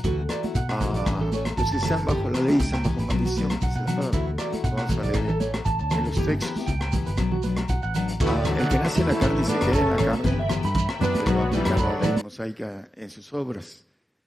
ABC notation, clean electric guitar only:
X:1
M:4/4
L:1/16
Q:"Swing 16ths" 1/4=118
K:D
V:1 name="Clean electric guitar"
F z d z f f z d z A c z a a a z | G z B z g g z B z F B z f f f z | E z d z f f z d z A c z a a a z | G z B z g g z B z F B z f f f z |
F d z f f z2 A A z A z a z c z | B e z b b z B B B z B b b z d z |]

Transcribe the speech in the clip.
Ah, los que están bajo la ley están bajo maldición, dice la palabra. Lo vamos a leer en los textos. Ah, el que nace en la carne y se queda en la carne, se le va a aplicar la ley mosaica en sus obras,